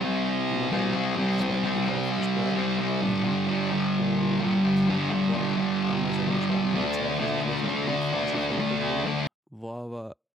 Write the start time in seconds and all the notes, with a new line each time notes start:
Already playing: C3
0.00 G3 C4
0.70 C3 G3 C4
0.93 G3 C4
1.16 C3 G3 C4
1.40 G3 C4
1.63 C3 G3 C4
1.86 G3 C4
2.55 C3 G3 C4
2.78 G3 C4
3.01 G2 D3 G3
3.24 D3 G3
3.47 G2 D3 G3
3.71 D3 G3
4.40 G2 D3 G3
4.64 D3 G3
4.87 G2 D3 G3
5.11 D3 G3
5.34 G2 D3 G3
5.57 D3 G3
6.27 G2 D3 G3
6.50 D3 G3
6.73 D3 A3 D4
7.19 D3 A3 D4
7.42 A3 D4
7.65 D3 A3 D4
7.87 A3 D4
8.34 A3 D4
8.57 D3 A3 D4
9.04 D3 A3 D4